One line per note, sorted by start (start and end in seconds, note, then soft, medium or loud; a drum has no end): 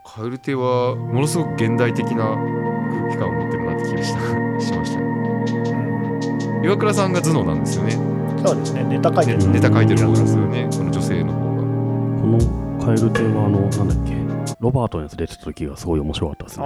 0.40 14.55 A#2 medium
0.40 10.90 A#3 medium
0.40 10.90 A#4 medium
0.40 cabasa soft
0.69 7.39 F4 medium
0.80 14.55 D#3 medium
0.97 cabasa soft
1.15 14.55 C#4 medium
1.15 cabasa soft
1.28 14.55 G#3 medium
1.72 cabasa soft
1.90 cabasa soft
2.47 cabasa soft
2.65 cabasa soft
3.22 cabasa soft
3.40 cabasa soft
3.97 cabasa medium
4.15 cabasa soft
4.72 cabasa soft
4.90 cabasa soft
5.47 cabasa soft
5.65 cabasa soft
6.22 cabasa soft
6.40 cabasa soft
6.97 cabasa soft
7.15 14.12 G4 medium
7.15 cabasa soft
7.72 cabasa soft
7.90 cabasa soft
8.47 cabasa soft
8.65 cabasa soft
9.22 cabasa soft
9.40 cabasa soft
9.97 cabasa soft
10.15 cabasa soft
10.72 cabasa soft
12.40 kick loud
12.40 cabasa soft
12.97 cabasa medium
13.15 cross-stick medium
13.15 cabasa soft
13.72 cabasa medium
13.90 kick medium
13.90 cabasa soft
13.95 14.55 F4 medium
14.47 cabasa medium